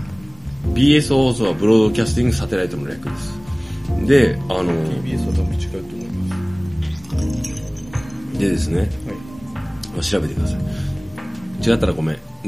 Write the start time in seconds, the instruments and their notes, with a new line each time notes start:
Already playing: fm electric piano C#3 F#3 G#3 A#3 D#4
0.05 closed hi-hat
0.23 closed hi-hat
0.45 fingered electric bass C#2, closed hi-hat
0.63 fm electric piano C#3 F3 G#3 C4 F4, muted fingered electric bass stroke, kick, closed hi-hat
0.86 fingered electric bass C#2
1.04 fingered electric bass G#1, closed hi-hat
1.27 closed hi-hat
1.45 clap, closed hi-hat
1.85 fingered electric bass C#2, fm electric piano C#3 F3 G#3 C4 F4, closed hi-hat
2.08 kick, closed hi-hat
2.26 fingered electric bass C#2, kick, closed hi-hat
2.48 closed hi-hat
2.67 closed hi-hat
2.89 muted fingered electric bass stroke, closed hi-hat
3.07 fingered electric bass G#1, clap, closed hi-hat
3.29 closed hi-hat
3.48 kick, closed hi-hat
3.70 fingered electric bass G#1, closed hi-hat
3.86 fm electric piano D#3 F#3 A#3 C#4 F4, muted fingered electric bass stroke, kick, closed hi-hat
4.11 fingered electric bass D#2
4.29 fingered electric bass C#2, closed hi-hat
4.51 closed hi-hat
4.69 clap, closed hi-hat
5.08 fingered electric bass D#2, fm electric piano D#3 F#3 A#3 C#4 F4, closed hi-hat
5.32 kick, closed hi-hat
5.51 kick, closed hi-hat
5.73 closed hi-hat
5.91 closed hi-hat
6.13 fingered electric bass F#2, closed hi-hat
6.32 clap, closed hi-hat
6.54 closed hi-hat
6.72 fingered electric bass D#2, closed hi-hat
6.94 closed hi-hat
7.11 fm electric piano C#3 G#3 A#3 C4 D#4, muted fingered electric bass stroke, kick, closed hi-hat
7.35 fingered electric bass A#1
7.53 fingered electric bass G#1, closed hi-hat
7.75 closed hi-hat
7.94 clap, closed hi-hat
8.33 fingered electric bass A#1, fm electric piano C#3 G#3 A#3 C4 D#4, closed hi-hat
8.56 kick, closed hi-hat
8.75 fingered electric bass A#1, kick, closed hi-hat
8.97 closed hi-hat
9.15 closed hi-hat
9.37 muted fingered electric bass stroke, closed hi-hat
9.56 fingered electric bass G#1, clap, closed hi-hat
9.78 closed hi-hat
9.96 kick, closed hi-hat
10.19 fingered electric bass F2, closed hi-hat
10.36 fm electric piano C#3 F#3 G#3 A#3 D#4, muted fingered electric bass stroke, kick, closed hi-hat
10.59 fingered electric bass G#1
10.78 fingered electric bass F#1, closed hi-hat
11.00 closed hi-hat
11.18 clap, closed hi-hat
11.58 fingered electric bass G#1, fm electric piano C#3 F#3 G#3 A#3 D#4, closed hi-hat
11.81 kick, closed hi-hat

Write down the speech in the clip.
BS 放送はブロードキャスティングサテライトの略です。であの TBS は多分違うと思いま でですね。す。はい。まあ調べてください。違ったらごめん。